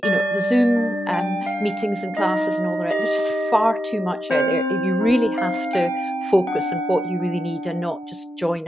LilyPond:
\new Staff \with { instrumentName = "Handbells" } { \time 3/4 \key c \dorian \tempo 4 = 84 << { d''4. g''8 f''4 | ees''4 ees''2 | c''4. f''8 g''4 | fis''2 r4 | } \\ { g4 d'2 | ees'4 g'2 | c'4 ees'2 | d'4 d'2 | } >> }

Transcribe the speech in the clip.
you know, the Zoom um, meetings and classes and all the rest, there's just far too much out there. You really have to focus on what you really need and not just join